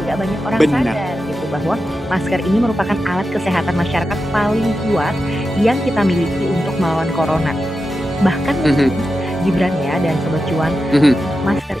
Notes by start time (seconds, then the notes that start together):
Already playing: F#2 C#3 F3 A3 C#4
2.27 F#2 C#3 F#3 F#5